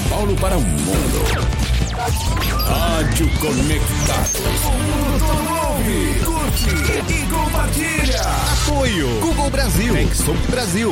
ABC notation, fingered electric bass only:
X:1
M:4/4
L:1/16
Q:1/4=68
K:G
V:1 name="Fingered electric bass" clef=bass
G,,,2 G,,, z A,,,2 B,,,2 z2 A,,,2 G,,,2 B,,, z | E,,,2 E,,, z F,,,2 G,,,2 z2 F,,,2 E,,,2 D,, z | G,,,2 G,,, z A,,,2 B,,,2 z2 A,,,2 G,,,2 B,,, z |]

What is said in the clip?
Paulo para o mundo. Rádio Conectados. O mundo todo ouve, curte e compartilha. Apoio. Google Brasil, Exop Brasil,